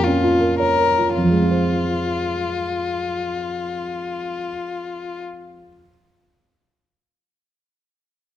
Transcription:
Already playing: grand piano F2 F3 A#3
0.04 grand piano C#4, violin F4
0.24 grand piano F4
0.40 grand piano A#4
0.59 violin A#4, grand piano C#5
0.78 grand piano A#4
0.98 grand piano F4
1.14 grand piano F2, violin F4
1.23 grand piano F3
1.30 grand piano G#3
1.37 grand piano C4
1.44 grand piano F4
1.51 grand piano C5

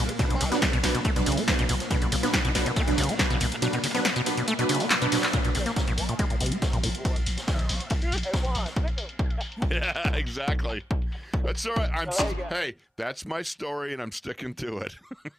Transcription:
Already playing: ambient pad A#2 A#3
0.09 closed hi-hat
0.19 acid bass B2, synth stab F#3 D4 B4, kick, closed hi-hat, ride
0.30 808-style bass B1, acid bass B2, closed hi-hat
0.40 808-style bass B1, acid bass C#3, open hi-hat, ride
0.52 synth stab F#3 D4 B4, acid bass B3, snare, closed hi-hat
0.62 kick, snare, closed hi-hat, ride
0.73 808-style bass B1, acid bass B2, closed hi-hat, ride
0.83 808-style bass B1, synth stab F#3 D4 B4, snare, open hi-hat, ride
0.95 acid bass B2, closed hi-hat, ride
1.04 acid bass A3, kick, closed hi-hat, ride
1.16 808-style bass B1, acid bass B2, synth stab F#3 D4 B4, closed hi-hat, ride
1.26 808-style bass B1, acid bass C#3, open hi-hat, ride
1.32 closed hi-hat
1.37 acid bass B3, open hi-hat
1.48 synth stab F#3 D4 B4, kick, snare, closed hi-hat, ride
1.59 808-style bass B1, acid bass B2, closed hi-hat
1.69 808-style bass B1, acid bass B2, open hi-hat, ride
1.80 snare, closed hi-hat
1.90 acid bass B2, synth stab F#3 D4 B4, kick, closed hi-hat, ride
2.02 808-style bass B1, acid bass B2, closed hi-hat
2.12 808-style bass B1, acid bass C#3, snare, open hi-hat, ride
2.23 synth stab F#3 D4 B4, acid bass B3, snare, closed hi-hat
2.33 kick, snare, closed hi-hat, ride
2.45 808-style bass B1, acid bass B2, closed hi-hat
2.55 808-style bass B1, synth stab F#3 D4 B4, snare, open hi-hat, ride
2.66 acid bass B2, closed hi-hat, ride
2.76 acid bass A3, kick, closed hi-hat, ride
2.87 808-style bass B1, acid bass B2, synth stab F#3 D4 B4, closed hi-hat
2.98 808-style bass B1, acid bass C#3, open hi-hat, ride
3.04 closed hi-hat
3.09 acid bass B3, closed hi-hat
3.18 synth stab F#3 D4 B4, kick, snare, closed hi-hat, ride
3.30 808-style bass B1, acid bass B2, closed hi-hat
3.40 808-style bass B1, acid bass B2, open hi-hat, ride
3.52 closed hi-hat
3.62 acid bass B2, synth stab F#3 D4 B4, closed hi-hat, ride
3.73 acid bass B2, closed hi-hat
3.83 acid bass C#3, open hi-hat, ride
3.94 synth stab F#3 D4 B4, acid bass B3, snare, closed hi-hat
4.05 snare, closed hi-hat, ride
4.16 acid bass B2, closed hi-hat, ride
4.26 synth stab F#3 D4 B4, open hi-hat, ride
4.37 acid bass B2, closed hi-hat, ride
4.48 acid bass A3, closed hi-hat
4.59 acid bass B2, synth stab F#3 D4 B4, closed hi-hat
4.69 acid bass C#3, synth stab F#3 D4 B4, open hi-hat, ride
4.75 closed hi-hat
4.80 acid bass B3, open hi-hat
4.91 snare, clap, closed hi-hat, ride
5.02 acid bass B2, synth stab F#3 D4 B4, closed hi-hat
5.12 acid bass B2, synth stab F#3 D4 B4, snare, open hi-hat, ride
5.18 snare, ride
5.23 snare, clap, closed hi-hat, ride
5.28 snare, ride
5.33 acid bass A#2, kick, closed hi-hat, ride
5.45 808-style bass A#1, acid bass A#2, closed hi-hat
5.54 808-style bass A#1, acid bass C3, snare, open hi-hat, ride
5.66 acid bass A#3, snare, closed hi-hat
5.76 kick, snare, closed hi-hat, ride
5.87 808-style bass A#1, acid bass A#2, closed hi-hat
5.97 808-style bass A#1, open hi-hat, ride
6.09 acid bass A#2, closed hi-hat, ride
6.19 acid bass G#3, kick, closed hi-hat, ride
6.30 808-style bass A#1, acid bass A#2, closed hi-hat
6.40 808-style bass A#1, acid bass C3, open hi-hat, ride
6.46 closed hi-hat
6.52 acid bass A#3, closed hi-hat
6.62 kick, snare, closed hi-hat, ride
6.73 808-style bass A#1, acid bass A#2, closed hi-hat
6.83 808-style bass A#1, acid bass A#2, open hi-hat, ride
6.95 closed hi-hat
7.05 kick, closed hi-hat, ride
7.16 808-style bass A#1, closed hi-hat
7.26 808-style bass A#1, open hi-hat, ride
7.37 snare, closed hi-hat
7.47 kick, snare, closed hi-hat, ride
7.59 808-style bass A#1, closed hi-hat, ride
7.69 808-style bass A#1, snare, open hi-hat, ride
7.80 closed hi-hat, ride
7.90 kick, closed hi-hat, ride
8.02 808-style bass A#1, closed hi-hat, ride
8.12 808-style bass A#1, open hi-hat, ride
8.18 closed hi-hat
8.23 open hi-hat
8.33 kick, snare, closed hi-hat, ride
8.45 808-style bass A#1, closed hi-hat
8.55 808-style bass A#1, open hi-hat, ride
8.66 snare, closed hi-hat
8.76 kick, closed hi-hat
8.88 closed hi-hat
8.98 open hi-hat
9.09 closed hi-hat
9.19 kick, closed hi-hat
9.30 closed hi-hat
9.41 open hi-hat
9.52 closed hi-hat
9.62 kick, closed hi-hat
9.73 closed hi-hat
9.84 open hi-hat
9.89 closed hi-hat
9.95 closed hi-hat
10.05 kick, closed hi-hat
10.16 closed hi-hat
10.26 open hi-hat
10.37 closed hi-hat
10.48 kick, closed hi-hat
10.59 closed hi-hat
10.69 open hi-hat
10.80 closed hi-hat
10.91 kick, closed hi-hat
11.02 closed hi-hat
11.12 open hi-hat
11.23 closed hi-hat
11.34 kick, closed hi-hat
11.45 closed hi-hat
11.55 open hi-hat
11.60 closed hi-hat
11.66 open hi-hat
11.76 kick, closed hi-hat
11.87 closed hi-hat
11.98 open hi-hat
12.09 closed hi-hat
12.19 kick, snare, clap

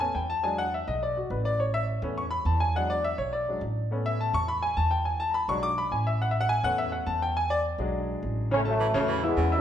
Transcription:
Already playing: upright bass E2
0.00 grand piano A3 B3 C#4 G#5
0.15 upright bass E2, grand piano G5
0.30 grand piano A5
0.43 grand piano F#3 G#3 D4 G#5
0.58 grand piano F#5
0.74 grand piano E5
0.87 upright bass B1, grand piano D#5
1.03 grand piano D5
1.17 grand piano F#4
1.30 upright bass A1, grand piano B4
1.45 grand piano D5
1.60 grand piano C#5
1.74 grand piano E5
2.02 upright bass E2, grand piano A3 B3 C#4
2.18 grand piano C#6
2.31 grand piano B5
2.45 upright bass E2, grand piano A5
2.60 grand piano G#5
2.75 grand piano F#3 G#3 D4 F#5
2.90 grand piano D5
3.04 grand piano E5
3.18 upright bass B1, grand piano C#5
3.33 grand piano D5
3.48 grand piano F#3 G#3 D4
3.61 upright bass A1
3.91 grand piano A3 B3 C#4
4.06 grand piano E5
4.21 grand piano A5
4.33 upright bass E2, grand piano C#6
4.48 grand piano B5
4.63 grand piano G#5
4.77 upright bass E2, grand piano A5
4.91 grand piano G5
5.05 grand piano G#5
5.20 grand piano A5
5.30 grand piano A#5 B5
5.48 upright bass B1, grand piano F#3 G#3 D4 C#6
5.63 grand piano D6
5.78 grand piano B5
5.91 upright bass A1, grand piano G#5
6.07 grand piano E5
6.22 grand piano F#5
6.31 grand piano E5
6.41 grand piano F#5
6.49 grand piano G#5
6.63 upright bass E2, grand piano A3 B3 C#4 F#5
6.78 grand piano E5
6.92 grand piano F#5
7.07 upright bass E2, grand piano A5
7.22 grand piano G5
7.37 grand piano G#5
7.50 grand piano D5
7.78 upright bass B1, grand piano F#3 G#3 D4
8.23 upright bass A1
8.51 grand piano C#3 C#4 C#5, trombone section A3 C#4
8.65 trombone section F#3 A3, grand piano A3 A4 A5
8.80 baritone saxophone E3
8.94 upright bass E2, grand piano C#3 C#4 C#5, baritone saxophone C#3, trombone section F#3 A3
9.08 baritone saxophone E3
9.23 grand piano E3 E4 E5, trombone section G#3 B3
9.37 upright bass E2, baritone saxophone C#3
9.52 trombone section D3 F#3, grand piano E4 E5 E6

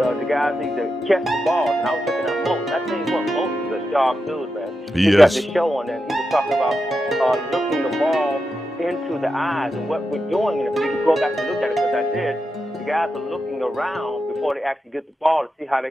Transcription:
Already playing: resonator guitar played with a steel bar G#4
0.03 steel-string acoustic guitar D#3 A#3 C#4 F4
0.42 steel-string acoustic guitar C#4
0.62 steel-string acoustic guitar A#3 F4
1.02 steel-string acoustic guitar F4
1.23 steel-string acoustic guitar A#2, resonator guitar played with a steel bar A#5
1.46 resonator guitar played with a steel bar G#5
1.63 steel-string acoustic guitar F4, resonator guitar played with a steel bar F5
1.83 steel-string acoustic guitar A#3, resonator guitar played with a steel bar D#5
2.07 resonator guitar played with a steel bar C#5
2.23 steel-string acoustic guitar F4
2.28 resonator guitar played with a steel bar A#4
2.44 steel-string acoustic guitar A#2, resonator guitar played with a steel bar G#4
2.67 resonator guitar played with a steel bar F4
2.85 steel-string acoustic guitar G#3, resonator guitar played with a steel bar E4
3.04 steel-string acoustic guitar F3 C4, resonator guitar played with a steel bar D#4
3.27 resonator guitar played with a steel bar F4
3.45 steel-string acoustic guitar C4
3.65 steel-string acoustic guitar F2
4.06 steel-string acoustic guitar C4
4.27 steel-string acoustic guitar F3
4.66 steel-string acoustic guitar C4
4.87 steel-string acoustic guitar A#2
5.27 steel-string acoustic guitar G#3
5.48 steel-string acoustic guitar F3 G#4
5.87 steel-string acoustic guitar C4
6.09 steel-string acoustic guitar F2, resonator guitar played with a steel bar A#5
6.31 resonator guitar played with a steel bar G#5
6.48 steel-string acoustic guitar G#4, resonator guitar played with a steel bar F5
6.68 steel-string acoustic guitar F3, resonator guitar played with a steel bar D#5
6.91 resonator guitar played with a steel bar C#5
7.08 steel-string acoustic guitar C4, resonator guitar played with a steel bar A#4
7.28 steel-string acoustic guitar D#3
7.33 resonator guitar played with a steel bar G#4
7.52 resonator guitar played with a steel bar F4
7.69 steel-string acoustic guitar C#4, resonator guitar played with a steel bar D#4
7.90 steel-string acoustic guitar A#3 F#4, resonator guitar played with a steel bar D#4
8.13 resonator guitar played with a steel bar F#4
8.30 steel-string acoustic guitar C#4
8.51 steel-string acoustic guitar A#2
8.91 steel-string acoustic guitar C#4
9.12 steel-string acoustic guitar C#3
9.50 steel-string acoustic guitar C3
9.71 steel-string acoustic guitar A#2 F3 G#3 C4
10.13 steel-string acoustic guitar G#3
10.33 steel-string acoustic guitar F3 G#4
10.73 steel-string acoustic guitar C4, resonator guitar played with a steel bar A#4
10.94 steel-string acoustic guitar F2
11.16 resonator guitar played with a steel bar C#5
11.33 steel-string acoustic guitar G#4
11.38 resonator guitar played with a steel bar D#5
11.53 steel-string acoustic guitar F3
11.77 resonator guitar played with a steel bar F5
11.92 steel-string acoustic guitar C4
12.14 steel-string acoustic guitar A#2
12.54 steel-string acoustic guitar G#3
12.74 steel-string acoustic guitar F3 G#4
13.15 steel-string acoustic guitar C4
13.35 steel-string acoustic guitar F2
13.74 steel-string acoustic guitar G#4
13.95 steel-string acoustic guitar F3
14.35 steel-string acoustic guitar C4

